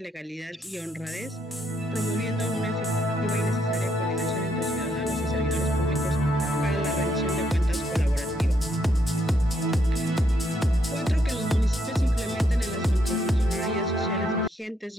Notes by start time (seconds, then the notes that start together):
0.40 A2 E3 B3 A4 E5
0.62 open hi-hat
0.73 open hi-hat
1.07 open hi-hat
1.51 open hi-hat
1.96 open hi-hat
2.40 open hi-hat
2.84 open hi-hat
3.29 open hi-hat
3.73 open hi-hat
3.95 D2 D3 A3 E4
4.18 open hi-hat
4.29 open hi-hat
4.62 open hi-hat
5.07 open hi-hat
5.51 open hi-hat
5.95 open hi-hat
6.40 open hi-hat
6.84 open hi-hat
7.29 open hi-hat
7.51 A2 E3 B3 E5, kick, closed hi-hat, shaker
7.62 closed hi-hat, shaker
7.73 open hi-hat, shaker
7.84 open hi-hat, shaker
7.95 kick, closed hi-hat, shaker
8.07 closed hi-hat, shaker
8.17 open hi-hat, shaker
8.29 closed hi-hat, shaker
8.40 kick, closed hi-hat, shaker
8.50 closed hi-hat, shaker
8.61 open hi-hat, shaker
8.73 closed hi-hat, shaker
8.84 kick, closed hi-hat, shaker
8.95 closed hi-hat, shaker
9.07 open hi-hat, shaker
9.18 closed hi-hat, shaker
9.29 kick, closed hi-hat, shaker
9.40 closed hi-hat, shaker
9.51 open hi-hat, shaker
9.62 closed hi-hat, shaker
9.73 kick, closed hi-hat, shaker
9.84 closed hi-hat, shaker
9.95 open hi-hat, shaker
10.07 closed hi-hat, shaker
10.17 kick, closed hi-hat, shaker
10.29 closed hi-hat, shaker
10.40 open hi-hat, shaker
10.51 closed hi-hat, shaker
10.62 kick, closed hi-hat, shaker
10.73 closed hi-hat, shaker
10.84 open hi-hat, shaker
10.96 closed hi-hat, shaker
11.06 F2 F3 A3 G4, kick, closed hi-hat, shaker
11.18 closed hi-hat, shaker
11.29 open hi-hat, shaker
11.40 open hi-hat, shaker
11.51 kick, closed hi-hat, shaker
11.62 closed hi-hat, shaker
11.73 open hi-hat, shaker
11.84 closed hi-hat, shaker
11.95 kick, closed hi-hat, shaker
12.07 closed hi-hat, shaker
12.18 open hi-hat, shaker
12.29 closed hi-hat, shaker
12.40 kick, closed hi-hat, shaker
12.51 closed hi-hat, shaker
12.62 open hi-hat, shaker
12.73 closed hi-hat, shaker
12.84 kick, closed hi-hat, shaker
12.95 closed hi-hat, shaker
13.06 open hi-hat, shaker
13.17 open hi-hat, shaker
13.29 kick, closed hi-hat, shaker
13.40 closed hi-hat, shaker
13.51 open hi-hat, shaker
13.62 closed hi-hat, shaker
13.73 swell